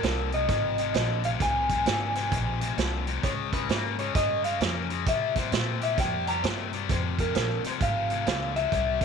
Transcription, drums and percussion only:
0.03 snare loud
0.03 closed hi-hat medium
0.32 closed hi-hat soft
0.49 kick loud
0.49 snare soft
0.49 closed hi-hat medium
0.78 closed hi-hat medium
0.94 snare loud
0.94 closed hi-hat medium
1.24 closed hi-hat medium
1.40 kick loud
1.40 snare soft
1.40 closed hi-hat medium
1.69 kick medium
1.69 closed hi-hat medium
1.86 snare loud
1.86 closed hi-hat medium
2.15 snare soft
2.15 closed hi-hat medium
2.32 kick loud
2.32 closed hi-hat medium
2.61 closed hi-hat medium
2.78 snare loud
2.78 closed hi-hat medium
3.07 closed hi-hat medium
3.23 kick loud
3.23 snare soft
3.23 closed hi-hat medium
3.53 kick medium
3.53 closed hi-hat medium
3.69 snare loud
3.69 closed hi-hat medium
3.99 closed hi-hat medium
4.15 kick loud
4.15 snare soft
4.15 closed hi-hat medium
4.44 closed hi-hat medium
4.61 snare loud
4.61 closed hi-hat medium
4.90 closed hi-hat medium
5.06 kick loud
5.06 snare soft
5.06 closed hi-hat medium
5.36 kick medium
5.36 snare soft
5.36 closed hi-hat medium
5.52 snare loud
5.52 closed hi-hat medium
5.81 closed hi-hat medium
5.98 kick loud
5.98 snare soft
5.98 closed hi-hat medium
6.27 closed hi-hat medium
6.44 snare loud
6.44 closed hi-hat medium
6.73 closed hi-hat medium
6.89 kick loud
6.89 snare soft
6.89 closed hi-hat medium
7.19 kick medium
7.19 closed hi-hat medium
7.35 snare medium
7.35 closed hi-hat medium
7.64 snare soft
7.64 closed hi-hat medium
7.81 kick loud
7.81 closed hi-hat medium
8.10 closed hi-hat medium
8.26 snare loud
8.26 closed hi-hat medium
8.56 closed hi-hat medium
8.72 kick loud
8.72 closed hi-hat medium
9.01 kick medium
9.01 closed hi-hat medium

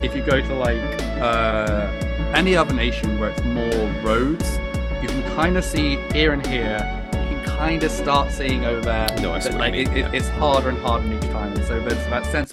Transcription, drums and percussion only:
0.31 kick medium
0.31 closed hi-hat medium
0.65 kick loud
0.65 closed hi-hat medium
0.99 snare loud
0.99 closed hi-hat medium
0.99 tambourine medium
1.33 closed hi-hat medium
1.67 kick loud
1.67 closed hi-hat medium
2.01 kick medium
2.01 closed hi-hat medium
2.36 snare loud
2.36 closed hi-hat medium
2.36 tambourine medium
2.69 kick medium
2.69 closed hi-hat medium
3.04 kick medium
3.04 closed hi-hat medium
3.38 kick loud
3.38 closed hi-hat medium
3.72 snare loud
3.72 closed hi-hat medium
3.72 tambourine medium
4.06 open hi-hat medium
4.40 kick loud
4.40 closed hi-hat medium
4.74 kick medium
4.74 closed hi-hat medium
5.08 snare loud
5.08 closed hi-hat medium
5.08 tambourine medium
5.42 kick medium
5.42 closed hi-hat medium
5.76 kick medium
5.76 closed hi-hat medium
6.10 kick loud
6.10 closed hi-hat medium
6.44 snare loud
6.44 closed hi-hat medium
6.44 tambourine medium
6.79 closed hi-hat medium
7.13 kick loud
7.13 closed hi-hat medium
7.47 kick medium
7.47 closed hi-hat medium
7.81 snare loud
7.81 closed hi-hat medium
7.81 tambourine medium
8.15 kick medium
8.15 closed hi-hat medium
8.49 kick medium
8.49 closed hi-hat medium
8.83 kick medium
8.83 closed hi-hat medium
9.17 snare loud
9.17 closed hi-hat medium
9.17 tambourine medium
9.52 closed hi-hat medium
9.85 kick loud
9.85 closed hi-hat medium
10.20 kick medium
10.20 closed hi-hat medium
10.54 snare loud
10.54 closed hi-hat medium
10.54 tambourine medium
10.88 kick medium
10.88 closed hi-hat medium
11.22 kick medium
11.22 closed hi-hat medium
11.56 kick loud
11.56 closed hi-hat medium
11.90 snare loud
11.90 closed hi-hat medium
11.90 tambourine medium
12.24 closed hi-hat medium

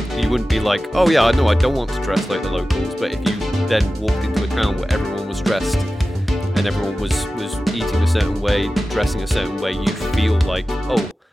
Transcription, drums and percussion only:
0.10 closed hi-hat soft
0.23 kick medium
0.23 closed hi-hat medium
0.38 closed hi-hat medium
0.50 kick loud
0.50 closed hi-hat medium
0.65 closed hi-hat soft
0.78 closed hi-hat medium
0.93 closed hi-hat medium
1.06 snare loud
1.06 clap medium
1.20 closed hi-hat soft
1.33 kick medium
1.33 closed hi-hat medium
1.48 closed hi-hat medium
1.60 kick loud
1.60 closed hi-hat medium
1.75 closed hi-hat medium
1.88 closed hi-hat medium
2.02 closed hi-hat medium
2.16 snare loud
2.16 clap medium
2.30 closed hi-hat medium
2.43 closed hi-hat medium
2.58 closed hi-hat medium
2.70 kick loud
2.70 closed hi-hat medium
2.85 closed hi-hat medium
2.98 closed hi-hat medium
3.12 closed hi-hat medium
3.26 snare loud
3.26 clap medium
3.40 closed hi-hat soft
3.53 closed hi-hat medium
3.68 closed hi-hat medium
3.81 kick loud
3.81 closed hi-hat medium
3.95 closed hi-hat medium
4.08 kick loud
4.08 closed hi-hat medium
4.23 closed hi-hat soft
4.36 snare loud
4.36 clap medium
4.50 closed hi-hat soft
4.63 kick medium
4.63 closed hi-hat medium
4.78 closed hi-hat medium
4.90 kick loud
4.90 closed hi-hat loud
5.05 closed hi-hat medium
5.18 closed hi-hat medium
5.33 closed hi-hat medium
5.46 snare loud
5.46 clap medium
5.60 closed hi-hat medium
5.73 kick medium
5.73 open hi-hat medium
5.88 closed hi-hat medium
6.01 kick loud
6.01 closed hi-hat medium
6.15 closed hi-hat soft
6.28 kick loud
6.28 closed hi-hat medium
6.42 closed hi-hat medium
6.56 snare loud
6.56 clap medium
6.70 closed hi-hat medium
6.83 closed hi-hat medium
6.98 closed hi-hat medium
7.11 kick loud
7.11 closed hi-hat loud
7.25 closed hi-hat soft
7.38 closed hi-hat medium
7.53 closed hi-hat medium
7.67 snare loud
7.67 clap medium
7.80 closed hi-hat medium
7.93 closed hi-hat medium
8.08 closed hi-hat medium
8.21 kick loud
8.21 closed hi-hat medium
8.35 closed hi-hat medium
8.48 kick loud
8.48 closed hi-hat medium
8.63 closed hi-hat medium
8.76 snare loud
8.76 clap medium
8.90 closed hi-hat soft
9.03 kick medium
9.03 closed hi-hat medium
9.18 closed hi-hat medium
9.31 kick loud
9.31 closed hi-hat loud
9.45 closed hi-hat soft
9.58 closed hi-hat medium
9.73 closed hi-hat medium
9.87 snare loud
9.87 clap medium
10.00 closed hi-hat soft
10.13 kick medium
10.13 closed hi-hat medium
10.28 closed hi-hat medium
10.41 kick loud
10.41 closed hi-hat medium
10.56 closed hi-hat medium
10.69 closed hi-hat medium
10.83 closed hi-hat medium
10.97 snare loud
10.97 clap medium

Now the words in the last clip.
You wouldn't be like, oh yeah, know I don't want to dress like the locals. But if you then walked into a town where everyone was dressed and everyone was was eating a certain way, dressing a certain way, you feel like, oh,